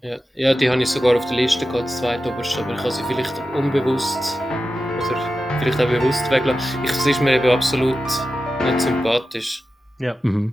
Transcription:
0.51 1.50 F1 medium
0.51 1.50 F2 medium
0.65 0.85 C3 soft
0.79 0.98 F4 medium
0.90 1.11 C5 medium
1.03 1.23 A5 medium
1.15 1.36 F5 medium
1.29 1.49 C5 medium
1.42 1.62 A4 medium
1.55 2.51 F2 medium
1.67 1.87 C3 medium
1.80 1.99 F4 medium
1.92 2.11 C5 medium
2.04 2.24 A5 medium
2.17 2.36 F5 medium
2.29 2.48 C5 medium
2.41 2.53 A4 medium
2.53 3.49 G1 medium
2.53 3.50 G2 medium
2.65 2.85 G3 medium
2.78 2.98 E4 medium
2.90 3.10 A#4 medium
3.03 3.23 A#5 loud
3.16 3.35 E5 medium
3.28 3.48 A#4 medium
3.40 3.60 E4 medium
3.53 4.49 G2 medium
3.66 3.85 G3 medium
3.78 3.97 E4 medium
3.90 4.10 A#4 medium
4.03 4.22 A#5 medium
4.15 4.34 E5 medium
4.28 4.47 A#4 medium
4.40 4.52 E4 medium
4.50 5.47 A1 medium
4.50 5.47 A2 medium
4.64 4.84 F3 medium
4.76 4.96 F4 medium
4.89 5.08 A4 medium
5.01 5.21 C6 loud
5.13 5.33 F5 medium
5.25 5.45 A4 medium
5.38 5.50 C5 medium
5.50 6.47 D2 loud
5.62 5.83 A2 medium
5.75 5.95 F4 medium
5.88 6.08 A4 medium
6.00 6.20 A5 loud
6.13 6.33 F5 medium
6.24 6.44 A4 medium
6.36 6.49 F4 medium
6.49 7.47 C2 loud
6.61 6.82 C3 medium
6.74 6.94 F4 medium
6.86 7.07 A4 medium
6.99 7.20 C6 loud
7.12 7.33 F5 medium
7.24 7.46 A4 medium
7.38 7.51 C5 medium
7.51 8.56 C2 loud
7.64 7.86 G2 medium
7.79 8.00 E4 medium
7.91 8.13 A#4 medium
8.05 8.27 D6 loud
8.19 8.41 E5 medium
8.33 8.54 A#4 medium
8.46 8.59 D5 medium
8.60 8.88 F1 medium
8.60 8.88 C2 medium
8.60 8.89 F3 medium
8.60 8.89 A3 loud
8.60 8.89 C4 medium
8.60 8.89 F4 medium

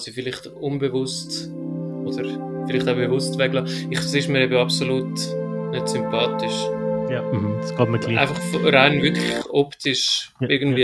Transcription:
0.18 8.05 E3 medium
0.18 9.42 C5 medium
0.48 8.99 C4 medium
0.48 4.78 D4 medium
1.15 5.33 G4 medium
1.57 9.42 C5 medium
4.34 8.05 A3 medium
4.78 8.05 A4 medium
8.05 9.42 F3 medium
8.17 9.42 A#3 medium
8.26 9.42 A#4 medium
8.45 9.42 G4 medium
8.52 9.42 D4 medium

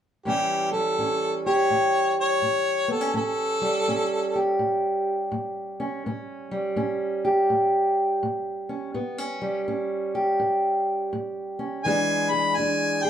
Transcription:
0.25 0.92 A2 medium
0.25 3.76 E3 medium
0.25 0.73 G3 medium
0.25 0.99 C#4 medium
0.25 0.69 G4 medium
0.72 3.61 G3 medium
0.72 1.40 A4 medium
0.99 1.65 A2 medium
0.99 2.88 C#4 medium
1.46 3.17 G4 medium
1.46 2.14 C#5 medium
1.70 2.37 A2 medium
2.20 2.87 C#5 loud
2.42 3.09 A2 medium
2.88 3.01 B3 soft
2.88 3.14 A4 medium
3.01 3.13 C#4 soft
3.14 3.82 A2 medium
3.14 3.88 C#4 medium
3.14 4.57 A4 medium
3.62 6.51 G3 medium
3.88 4.55 A2 medium
3.88 5.79 C#4 medium
4.35 6.09 G4 medium
4.59 5.26 A2 medium
5.32 5.99 A2 medium
5.80 6.06 C#4 medium
6.06 6.72 A2 medium
6.06 6.76 C#4 medium
6.51 9.40 G3 medium
6.76 7.44 A2 medium
6.76 8.68 C#4 medium
7.25 8.92 G4 medium
7.50 8.17 A2 medium
8.23 8.89 A2 medium
8.69 8.92 C#4 medium
8.94 9.61 A2 medium
8.94 9.18 B3 medium
9.18 9.66 C#4 soft
9.42 11.85 G3 medium
9.68 10.34 A2 medium
9.68 11.58 C#4 medium
10.15 11.82 G4 medium
10.40 11.06 A2 medium
11.13 11.79 A2 medium
11.59 11.81 C#4 medium
11.84 12.52 E2 medium
11.84 13.10 E3 medium
11.84 12.31 G#3 medium
11.84 12.58 D4 medium
11.84 13.03 G#4 medium
11.84 12.32 G#5 loud
12.30 13.10 G#3 medium
12.30 12.57 B5 medium
12.56 13.10 E2 medium
12.56 13.10 D4 medium
12.56 13.04 G#5 medium
13.02 13.10 G#4 medium
13.02 13.10 G5 medium

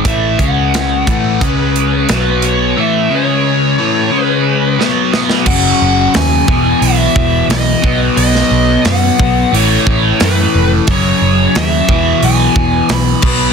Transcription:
0.05 0.37 A1 medium
0.05 0.38 A2 medium
0.05 0.38 E3 medium
0.05 0.39 A3 medium
0.05 0.38 E5 loud
0.05 kick loud
0.05 closed hi-hat medium
0.39 1.03 C#2 loud
0.39 1.06 C#3 medium
0.39 1.07 G#3 medium
0.39 1.07 C#4 medium
0.39 1.08 F#5 loud
0.39 kick loud
0.39 closed hi-hat medium
0.74 snare loud
0.74 closed hi-hat medium
1.07 1.38 A1 medium
1.07 1.40 A2 medium
1.07 1.41 E3 medium
1.07 1.41 A3 medium
1.07 1.43 F#5 medium
1.07 kick loud
1.07 closed hi-hat medium
1.41 2.05 C#2 medium
1.41 2.08 C#3 medium
1.41 2.08 G#3 medium
1.41 2.09 C#4 medium
1.41 2.44 B4 medium
1.41 kick loud
1.41 closed hi-hat medium
1.76 closed hi-hat medium
2.09 2.73 B1 medium
2.09 2.76 B2 medium
2.09 2.76 F#3 medium
2.09 2.76 B3 medium
2.09 snare loud
2.09 closed hi-hat medium
2.42 2.79 C#5 medium
2.42 closed hi-hat medium
2.77 3.09 A2 medium
2.77 3.10 E3 medium
2.77 3.10 A3 medium
2.77 3.13 E5 medium
3.10 3.77 C#3 medium
3.10 3.77 G#3 medium
3.10 3.77 C#4 medium
3.15 4.23 C#5 medium
3.79 4.11 A2 medium
3.79 4.12 E3 medium
3.79 4.12 A3 medium
4.12 4.79 C#3 medium
4.12 4.79 G#3 medium
4.12 4.79 C#4 medium
4.23 4.78 B4 medium
4.79 5.12 B2 medium
4.79 5.13 F#3 medium
4.79 5.13 B3 medium
4.79 snare medium
5.14 5.47 B2 loud
5.14 5.47 F#3 loud
5.14 5.47 B3 loud
5.14 snare medium
5.29 snare medium
5.46 5.71 F#1 loud
5.46 6.46 F#2 medium
5.46 6.48 C#3 loud
5.46 6.17 F#5 medium
5.46 kick loud
5.46 crash loud
5.51 6.49 F#3 loud
5.82 6.06 F#1 medium
6.14 6.40 D#2 loud
6.14 6.79 G#5 medium
6.14 snare loud
6.14 open hi-hat medium
6.47 6.73 E1 medium
6.47 7.81 E2 medium
6.47 7.81 B2 medium
6.47 kick loud
6.52 7.83 E3 medium
6.81 7.06 B1 medium
6.81 7.45 E5 loud
6.81 open hi-hat medium
7.16 7.40 E1 medium
7.16 kick medium
7.48 7.73 B1 medium
7.48 7.98 D#5 medium
7.48 snare loud
7.48 open hi-hat medium
7.82 8.08 B1 loud
7.82 9.16 B2 loud
7.82 9.17 F#3 loud
7.82 9.18 B3 loud
7.82 kick loud
8.17 8.42 B1 loud
8.17 8.81 D#5 medium
8.17 open hi-hat medium
8.35 snare soft
8.51 8.76 B1 loud
8.85 9.10 F#2 loud
8.85 9.55 F#5 medium
8.85 snare loud
8.85 open hi-hat medium
9.19 9.43 B1 medium
9.19 9.52 B2 medium
9.19 9.52 F#3 medium
9.19 9.51 B3 medium
9.19 kick medium
9.53 9.77 A1 loud
9.53 10.85 A2 medium
9.53 10.86 E3 medium
9.53 10.87 A3 loud
9.53 10.23 C#5 loud
9.53 open hi-hat medium
9.87 10.11 A1 medium
9.87 kick medium
10.20 10.45 F#2 medium
10.20 10.69 B4 medium
10.20 snare loud
10.20 open hi-hat medium
10.55 10.79 F1 loud
10.87 11.12 F#1 loud
10.87 11.87 F#2 loud
10.87 11.88 C#3 medium
10.87 kick loud
10.87 open hi-hat medium
10.91 11.89 F#3 medium
10.91 11.59 C#5 loud
11.22 11.46 F#1 loud
11.55 11.80 D#2 medium
11.55 12.25 E5 loud
11.55 snare loud
11.55 open hi-hat medium
11.88 12.13 E1 medium
11.88 13.22 E2 medium
11.88 13.22 B2 loud
11.88 kick loud
11.93 13.24 E3 loud
12.22 12.47 B1 loud
12.22 12.92 G#5 loud
12.22 open hi-hat medium
12.56 12.80 E1 medium
12.56 kick medium
12.89 13.14 B1 medium
12.89 13.52 B5 loud
12.89 snare loud
12.89 open hi-hat medium
13.22 13.47 B1 medium
13.22 13.52 B2 medium
13.22 13.52 F#3 loud
13.22 kick loud
13.22 crash loud
13.27 13.52 B3 loud

